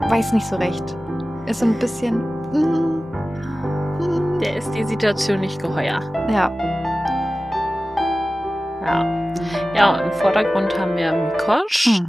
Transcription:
\new Staff \with { instrumentName = "Grand piano" } { \time 12/8 \key c \major \tempo 4. = 42 << { g''1~ g''8 r4. | e''8 f''16 a''16 g''8 a''8 g''4 f''8. d''16 e''16 c''16 d''16 b'16 c''8 e''16 d''16 | } \\ { g,,8 <e c' g'>8 <e c' g'>8 <e c' g'>8 <e c' g'>8 <e c' g'>8 g,,8 <d b g'>8 <d b g'>8 <d b g'>8 <d b g'>8 <d b g'>8 | c,8 e8 c'8 g'8 e'8 g'8 a,,8 f8 c'8 a'8 f'8 a'8 | } >> }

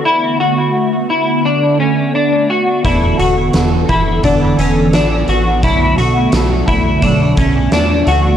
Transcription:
<<
  \new Staff \with { instrumentName = "Clean electric guitar" } { \time 4/4 \key b \dorian \tempo 4 = 86 e'8 fis'4 e'8 d'8 cis'8 d'8 fis'8 | e'8 fis'4 e'8 d'8 cis'8 d'8 fis'8 | e'8 fis'4 e'8 d'8 cis'8 d'8 fis'8 | }
  \new Staff \with { instrumentName = "Clean electric guitar" } { \time 4/4 \key b \dorian r1 | <e b d' a'>8 <b d' a'>8 <e b d' a'>8 <b d' a'>8 <e b d' a'>8 <b d' a'>8 <e b d' a'>8 <b d' a'>8 | <b, fis a d' a'>8 <a d' a'>8 <fis a d' a'>8 <a d' a'>8 <b, fis a d' a'>8 <a d' a'>8 <fis a d' a'>8 <a d' a'>8 | }
  \new Staff \with { instrumentName = "Analog synth pad" } { \time 4/4 \key b \dorian << { <d a b>1 | <e b a'>1 | a1 | } \\ { r1 | d1~ | d1 | } >> }
  \new Staff \with { instrumentName = "Analog synth bass" } { \clef bass \time 4/4 \key b \dorian r1 | e,,8 e,,8 e,,8 e,,8 e,,8 e,,8 a,,8 a,,8 | b,,8 b,,8 b,,8 b,,8 b,,8 b,,8 e,8 d,8 | }
  \new DrumStaff \with { instrumentName = "Drums" } \drummode { \time 4/4 r4 r4 r4 r4 | <hh bd>8 hh8 <hh sn>8 <hh bd>8 <hh bd>8 hh8 <hh sn>8 hh8 | <hh bd>8 hh8 <hh sn>8 <hh bd>8 <hh bd>8 <hh bd>8 <hh sn>8 hh8 | }
>>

